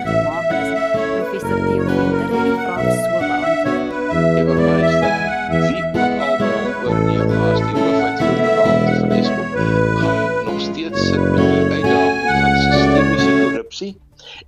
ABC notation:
X:1
M:3/4
L:1/16
Q:"Swing" 1/4=132
K:A
V:1 name="Accordion"
e2 e2 f2 e2 c2 B2 | ^A3 c B2 A2 A2 f2 | e2 e2 f2 e2 c2 B2 | e3 c d2 e2 g2 f2 |
e2 e2 f2 e2 c2 B2 | A3 c B2 A2 A2 f2 | e2 e4 f2 e c3 | B8 z4 |
[K:F#m] c2 B2 c4 g4 | f4 d2 c2 c4 |]
V:2 name="Steel-string acoustic guitar"
z4 [A,CE]2 z2 [A,CE]2 z2 | z4 [^A,CF]2 z2 [A,CF]2 z2 | z4 [B,DF]2 z2 [B,DF]2 z2 | z4 [G,B,E]2 z2 [G,B,E]2 z2 |
z4 [G,B,E]2 z2 [G,B,E]2 z2 | z4 [A,CE]2 z2 [A,CE]2 z2 | [A,B,E]4 [G,B,E]2 z2 [G,B,E]2 z2 | z4 [A,CE]2 z2 [G,C^E]2 z2 |
[K:F#m] z4 [A,CF]2 z2 [A,CF]2 z2 | z4 [A,CF]2 z2 [A,CF]2 z2 |]
V:3 name="Tuba" clef=bass
A,,,2 z8 z2 | F,,,12 | B,,,2 z8 z2 | E,,12 |
E,,2 z8 z2 | A,,,12 | E,,,2 z2 E,,,8 | A,,,8 z4 |
[K:F#m] F,,,12 | C,,12 |]